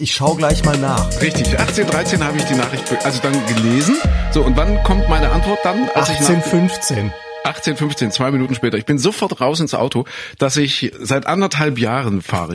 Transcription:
0.26 synth arpeggio sound F3, string section A#4, riser, maracas
0.40 string section D#5, maracas
0.50 sub bass F1, synth arpeggio sound F3, open hi-hat
0.64 synth arpeggio sound F3, low bongo, claves, maracas
0.74 snare, maracas
0.87 synth arpeggio sound F3, maracas
0.97 sub bass F1, synth arpeggio sound F3, open hi-hat
1.11 maracas
1.20 synth arpeggio sound F3, maracas
1.34 synth arpeggio sound F3, low conga, maracas
1.44 sub bass C2, string section G#5, open hi-hat
1.58 sub bass F1, synth arpeggio sound F3, low conga, maracas
1.68 synth arpeggio sound F3, snare, maracas
1.82 low bongo, maracas
1.92 sub bass F1, synth arpeggio sound F3, open hi-hat, claves
2.05 synth arpeggio sound F3, maracas
2.15 kick, maracas
2.29 synth arpeggio sound F3, maracas
2.39 sub bass F1, synth arpeggio sound F3, open hi-hat, low conga
2.53 low bongo, maracas
2.63 synth arpeggio sound F3, kick, snare, maracas
2.76 synth arpeggio sound F3, low conga, maracas
2.86 sub bass F1, open hi-hat
3.00 synth arpeggio sound F3, maracas
3.10 synth arpeggio sound F3, kick, maracas
3.24 claves, maracas
3.33 sub bass C2, synth arpeggio sound F3, open hi-hat
3.47 sub bass F1, synth arpeggio sound F3, maracas
3.57 kick, snare, maracas
3.71 synth arpeggio sound F3, low bongo, maracas
3.81 sub bass F1, synth arpeggio sound F3, open hi-hat
3.94 maracas
4.04 sub bass F1, synth arpeggio sound F3, string section A#4, kick
4.13 string section D#5
4.20 string section G#5

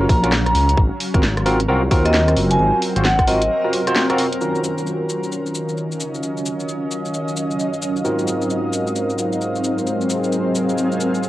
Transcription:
Already playing: ambient pad F#3 C#4 F5
0.01 tine electric piano C#4 F4 F#4 A#4
0.09 detuned saw bass A#1, vibraphone A#5, kick, open hi-hat
0.23 tine electric piano C#4 F4 F#4 A#4, cross-stick, closed hi-hat
0.32 snare
0.46 vibraphone A#5, cross-stick, closed hi-hat
0.55 detuned saw bass C#2, open hi-hat
0.69 closed hi-hat
0.77 detuned saw bass G#1, ambient pad C4, kick
1.00 open hi-hat
1.14 detuned saw bass G#1, tine electric piano C4 F4 F#4 A#4, kick, closed hi-hat
1.23 snare
1.37 cross-stick, closed hi-hat
1.46 tine electric piano C4 F4 F#4 A#4, open hi-hat
1.60 closed hi-hat
1.68 detuned saw bass C2, tine electric piano C4 F4 F#4 A#4
1.83 ambient pad A#4
1.91 detuned saw bass D#2, tine electric piano C4 F4 F#4 A#4, kick, open hi-hat
2.05 vibraphone D#5, cross-stick, closed hi-hat
2.14 vibraphone D#5, snare
2.28 cross-stick, closed hi-hat
2.37 detuned saw bass F#1, open hi-hat
2.51 vibraphone G#5, closed hi-hat
2.59 detuned saw bass G#1, vibraphone G#5
2.82 open hi-hat
2.96 detuned saw bass G#1, tine electric piano C4 F4 F#4 C5, closed hi-hat
3.05 vibraphone F#5, snare
3.19 kick, cross-stick, closed hi-hat
3.27 tine electric piano C4 F4 F#4 A#4, vibraphone D#5, open hi-hat
3.42 closed hi-hat
3.64 tine electric piano C4 F4 F#4 A#4
3.73 open hi-hat
3.87 tine electric piano C4 F4 F#4 C5, cross-stick, closed hi-hat
3.96 snare
4.10 tine electric piano C4 F4 F#4 A#4, cross-stick, closed hi-hat
4.18 open hi-hat
4.32 closed hi-hat
4.41 analog synth pad D#3 F#3 C#4 A#4 F5, tine electric piano D#3 C#4 F4 F#4 A#4, ambient pad C#4, cabasa
4.55 cabasa
4.64 ambient pad F#3, cabasa
4.78 cabasa
4.87 cabasa
5.00 ambient pad F5
5.04 ambient pad D#5
5.09 cabasa
5.23 cabasa
5.32 cabasa
5.46 cabasa
5.55 cabasa
5.69 cabasa
5.78 cabasa
5.92 cabasa
6.00 cabasa
6.14 cabasa
6.23 cabasa
6.37 cabasa
6.46 cabasa
6.60 cabasa
6.69 cabasa
6.91 cabasa
7.05 cabasa
7.14 cabasa
7.28 cabasa
7.37 cabasa
7.51 cabasa
7.60 cabasa
7.74 cabasa
7.82 cabasa
7.96 cabasa
8.05 tine electric piano G#2 C4 D#4 F4 F#4 A#4, analog synth pad G#3 D#4 C5 F5, ambient pad C4, cabasa
8.19 cabasa
8.28 cabasa
8.42 cabasa
8.50 cabasa
8.73 cabasa
8.87 cabasa
8.94 ambient pad G#4, cabasa
9.10 cabasa
9.18 cabasa
9.33 ambient pad A#4, cabasa
9.41 cabasa
9.55 cabasa
9.64 cabasa
9.78 cabasa
9.87 analog synth pad D#5, cabasa
10.01 cabasa
10.10 cabasa
10.24 cabasa
10.32 cabasa
10.55 cabasa
10.69 cabasa
10.78 cabasa
10.92 cabasa
11.00 cabasa
11.14 cabasa
11.23 cabasa

